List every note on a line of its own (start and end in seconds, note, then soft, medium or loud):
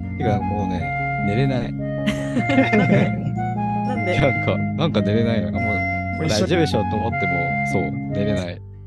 0.00 0.20 F#2 loud
0.00 0.60 F#3 medium
0.00 0.39 A#3 medium
0.20 0.80 F#2 medium
0.20 0.37 F#5 medium
0.40 0.59 A#3 medium
0.40 0.77 G#5 medium
0.60 0.80 A#3 medium
0.80 0.98 C#3 medium
0.80 1.55 F5 loud
1.00 1.77 C#3 medium
1.19 2.18 G#3 medium
1.39 1.97 C#4 medium
1.79 2.38 C#3 medium
1.79 2.34 D#5 medium
1.98 2.17 C#4 medium
2.18 2.38 C#4 medium
2.38 2.56 A#2 medium
2.38 3.13 F5 loud
2.57 3.35 A#2 medium
2.77 3.76 F3 medium
2.97 3.55 G#3 medium
3.36 3.96 A#2 medium
3.36 3.53 F#5 medium
3.56 3.74 G#3 loud
3.56 3.93 G#5 medium
3.75 3.95 G#3 medium
3.95 4.14 G#2 loud
3.95 4.70 F5 loud
4.16 4.93 G#2 medium
4.35 5.34 D#3 medium
4.54 5.13 G#3 medium
4.94 5.53 G#2 medium
4.94 5.50 D#5 medium
5.14 5.33 G#3 medium
5.34 5.54 G#3 medium
5.53 5.72 F#2 loud
5.53 6.28 F5 loud
5.73 6.51 F#2 medium
5.93 6.92 F#3 medium
6.13 6.71 A#3 medium
6.52 7.11 F#2 medium
6.52 6.69 F#5 medium
6.72 6.90 A#3 medium
6.72 7.09 G#5 medium
6.91 7.11 A#3 medium
7.11 7.30 C#3 medium
7.11 7.86 F5 loud
7.31 8.09 C#3 medium
7.50 8.39 G#3 medium
7.71 8.28 C#4 medium
8.10 8.39 C#3 medium
8.10 8.39 D#5 medium
8.29 8.39 C#4 medium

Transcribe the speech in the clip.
てかもうね、寝れない。なんで？なん か、なんか寝れないの。あ、もう大丈夫でしょと思っても、そう、寝れない。